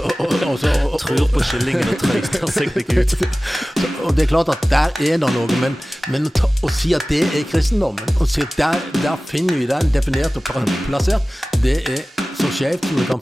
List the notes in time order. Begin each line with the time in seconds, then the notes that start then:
0.09 finger snap, closed hi-hat
0.31 snare, closed hi-hat, ride
0.64 kick, closed hi-hat
0.74 closed hi-hat, ride
1.07 finger snap, closed hi-hat
1.17 kick, closed hi-hat, ride
1.39 closed hi-hat
1.50 finger snap
1.61 closed hi-hat, ride
1.82 finger snap, snare, closed hi-hat
2.04 snare, closed hi-hat, ride
2.37 closed hi-hat
2.47 closed hi-hat, ride
2.58 finger snap
2.80 closed hi-hat
2.90 kick, closed hi-hat, ride
3.12 closed hi-hat
3.23 finger snap, kick
3.33 closed hi-hat, ride
3.55 finger snap, closed hi-hat
3.76 snare, closed hi-hat, ride
4.09 kick, closed hi-hat
4.20 closed hi-hat, ride
4.52 finger snap, closed hi-hat
4.63 kick, closed hi-hat, ride
4.84 closed hi-hat
4.96 finger snap
5.06 closed hi-hat, ride
5.28 finger snap, snare, closed hi-hat
5.49 snare, closed hi-hat, ride
5.82 closed hi-hat
5.92 closed hi-hat, ride
6.03 finger snap
6.25 closed hi-hat
6.35 kick, closed hi-hat, ride
6.57 closed hi-hat
6.68 finger snap, kick
6.79 closed hi-hat, ride
7.00 finger snap, closed hi-hat
7.22 snare, closed hi-hat, ride
7.54 kick, closed hi-hat
7.65 closed hi-hat, ride
7.98 finger snap, closed hi-hat
8.08 kick, closed hi-hat, ride
8.30 closed hi-hat
8.41 finger snap
8.51 closed hi-hat, ride
8.73 finger snap, snare, closed hi-hat
8.94 snare, closed hi-hat, ride
9.27 closed hi-hat
9.38 closed hi-hat, ride
9.49 finger snap
9.70 closed hi-hat
9.81 kick, closed hi-hat, ride
10.02 closed hi-hat
10.13 finger snap, kick
10.24 closed hi-hat, ride
10.46 finger snap, closed hi-hat
10.67 snare, closed hi-hat, ride
11.00 kick, closed hi-hat
11.10 closed hi-hat, ride
11.43 finger snap, closed hi-hat
11.53 kick, closed hi-hat, ride
11.75 closed hi-hat
11.86 finger snap
11.96 closed hi-hat, ride
12.18 finger snap, snare, closed hi-hat
12.40 snare, closed hi-hat, ride
12.73 closed hi-hat
12.83 snare, closed hi-hat, ride
12.97 snare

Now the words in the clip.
og, og så og, Tror på skillingen og trøyter seg ikke ut. Så, og det er klart at der er det noe, men, men ta, å si at det er kristendommen, og si at der, der finner vi den definert og pla, plassert, det er så skjevt som det kan